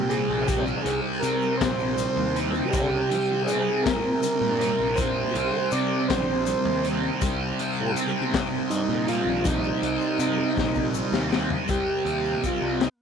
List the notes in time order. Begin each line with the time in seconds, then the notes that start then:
Already playing: C2 A#2 C3 G3 D#4 G4 C5 G5 C6
0.09 C4 G#4, closed hi-hat
0.28 A#1
0.47 C3 G4, kick, closed hi-hat, shaker
0.67 shaker
0.83 C2 G3 G#4, closed hi-hat
1.20 C3 C4 A#4, closed hi-hat, shaker
1.42 shaker
1.57 A#1 C3 C5, kick, closed hi-hat
1.62 snare
1.80 shaker
1.97 G3, closed hi-hat, shaker
2.16 D#2
2.36 C4, closed hi-hat
2.54 shaker
2.70 C2 C3 G4, kick, closed hi-hat, shaker
3.10 G3, closed hi-hat, shaker
3.46 C4 G#4, closed hi-hat, shaker
3.83 C3 A#4, kick, snare, closed hi-hat
4.23 G3, closed hi-hat, shaker
4.41 A#2
4.60 C4, closed hi-hat
4.79 A#1
4.95 C3 C5, kick, closed hi-hat, shaker
5.35 C2 G3, closed hi-hat, shaker
5.71 C3 C4 D5, closed hi-hat, shaker
6.08 A#1 C3 C5, kick, snare, closed hi-hat
6.46 G3, closed hi-hat, shaker
6.65 D#2
6.84 C4, closed hi-hat
7.21 C2 C3, kick, closed hi-hat, shaker
7.59 G3, closed hi-hat, shaker
7.96 C4, closed hi-hat, shaker
8.34 C3, kick, snare, closed hi-hat
8.70 G3 D#4, closed hi-hat, shaker
8.88 A#2
9.08 C4 F4, closed hi-hat
9.25 A#1
9.44 C3 D#4, kick, closed hi-hat, shaker
9.64 shaker
9.82 C2 G3, closed hi-hat
10.01 shaker
10.19 C3 C4, closed hi-hat, shaker
10.57 A#1 C3, kick, snare, shaker
10.75 kick, shaker
10.94 G3, shaker
11.12 D#2, snare, shaker
11.32 C4, snare, shaker
11.50 floor tom
11.68 C2 C3 G3 C4 G4 C5 D#5 G5 C6, kick, closed hi-hat, shaker
12.05 D#2 G3 C4, closed hi-hat
12.25 shaker
12.42 C3 G3 C4 F4, kick, closed hi-hat, shaker
12.61 C2
12.79 G3 C4 D#4, snare, closed hi-hat